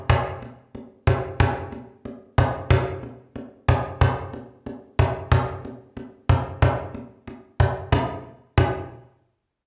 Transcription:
0.10 cajon bass
0.42 cajon slap
0.75 cajon slap
1.07 cajon bass
1.40 cajon bass
1.72 cajon slap
2.05 cajon slap
2.38 cajon bass
2.70 cajon bass
3.03 cajon slap
3.36 cajon slap
3.69 cajon bass
4.01 cajon bass
4.33 cajon slap
4.66 cajon slap
4.99 cajon bass
5.32 cajon bass
5.65 cajon slap
5.97 cajon slap
6.29 cajon bass
6.62 cajon bass
6.94 cajon slap
7.27 cajon slap
7.60 cajon bass
7.92 cajon bass, cajon slap
8.58 cajon bass

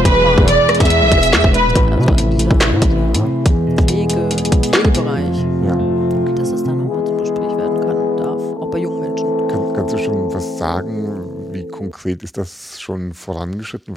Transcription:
0.05 E1 E3 G#3 B3 G#4 B4, kick, closed hi-hat
0.26 B2
0.38 E1, kick
0.48 D5, closed hi-hat
0.69 G#3, cross-stick, closed hi-hat
0.75 closed hi-hat
0.80 E2 E5, kick, closed hi-hat
0.85 closed hi-hat
0.90 B3, closed hi-hat
1.01 B1
1.12 E1, kick, closed hi-hat
1.23 closed hi-hat
1.33 E2, snare, clap
1.44 E1, kick
1.54 B2 B4, closed hi-hat
1.65 D1
1.75 A1 A2 C3 E3 A3 E4, kick, closed hi-hat
1.97 C3
2.08 A1, kick
2.18 closed hi-hat
2.39 A3, closed hi-hat
2.51 A1, kick
2.61 C4, snare, clap, closed hi-hat
2.72 A2
2.82 A1, kick, closed hi-hat
3.14 A2, closed hi-hat
3.24 C3
3.46 E2 G#3 B3 G#4, kick, closed hi-hat
3.67 B2
3.78 kick
3.88 closed hi-hat
4.10 G#3, closed hi-hat
4.31 B3, closed hi-hat
4.38 closed hi-hat
4.45 closed hi-hat
4.52 kick, closed hi-hat
4.63 closed hi-hat
4.73 snare, clap
4.85 kick
4.94 B2, closed hi-hat
5.16 F2 C3 F3 A3 F4
5.38 C3
5.79 A3
6.01 C4
6.65 C3
6.86 E3 G#3 B3 G#4
8.56 E3 A3 C4 A4

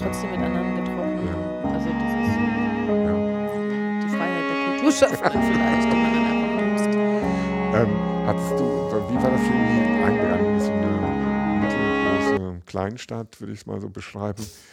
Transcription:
Already playing: B1 F#3 B3 F#4 D#5
0.38 B3
1.01 D#4 D#5
1.64 C#2 G#3 A#3 G#4
2.26 G#2
2.88 G#3 G#4 D#5
3.50 G#3
4.12 C#4
5.34 C2 A#3 D#5
5.96 G#3
6.57 G#3 G#4 D#5
7.20 C#2 F#3 G#3 G#4 C#5
7.86 F3 G#3
8.50 G#4 C#5
9.15 C#2 G#3 A#3 G#4 D#5
9.36 G#3
9.57 D#4
9.77 C#5
9.98 G#4
10.19 D#5
10.39 G#3 G#4
10.60 C#5
10.81 D#4
11.01 C#2 G#3
11.23 G#3
11.44 D#4
11.63 C#4 C#5
11.86 G#4
12.06 D#5
12.26 G#4

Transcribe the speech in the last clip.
trotzdem mit Mhm. anderen getroffen. Also das ist so Ja. die, die Freiheit der Kulturschaffenden vielleicht, die man dann einfach nutzt. Ähm, hattest du, wie war das Leben hier in Einbeck? Einbeck ist so eine äh, mittelgroße Kleinstadt, würde ich es mal so beschreiben.